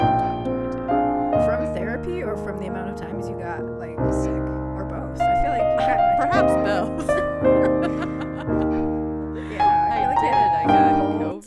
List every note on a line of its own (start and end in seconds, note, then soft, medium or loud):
0.00 1.30 A#1 medium
0.00 0.88 G5 medium
0.45 1.16 C4 soft
0.88 1.31 D4 soft
0.88 1.31 G#4 soft
0.88 1.34 F5 medium
1.33 3.99 D#2 soft
1.33 3.58 D#5 medium
1.80 2.51 A#3 soft
2.25 2.68 G#3 soft
2.68 3.40 A#3 soft
3.13 3.86 A#2 soft
3.59 4.03 A#3 soft
3.98 6.31 C2 soft
3.98 6.32 C4 soft
3.98 6.33 D#4 soft
4.02 6.33 G4 soft
5.20 5.60 F5 medium
5.59 5.80 D#5 medium
5.80 5.99 G5 medium
5.98 6.37 F5 medium
6.32 7.39 D#2 soft
6.32 7.41 C4 soft
6.32 7.42 D#4 soft
6.36 7.44 G4 soft
6.36 7.11 D#5 medium
7.09 7.46 D5 medium
7.41 8.45 D#2 soft
7.41 8.48 C4 soft
7.41 8.48 D#4 soft
7.41 8.52 C5 medium
7.45 8.49 G4 soft
8.47 10.63 D#2 soft
8.47 10.64 A#3 soft
8.47 10.65 D#4 soft
8.52 10.66 G4 soft
9.60 9.97 G#5 medium
9.96 10.16 G5 medium
10.16 10.35 A#5 medium
10.33 10.69 G#5 medium
10.65 11.32 G2 medium
10.65 11.32 A#3 soft
10.65 11.32 D#4 soft
10.69 11.32 G4 soft
10.69 11.32 G5 medium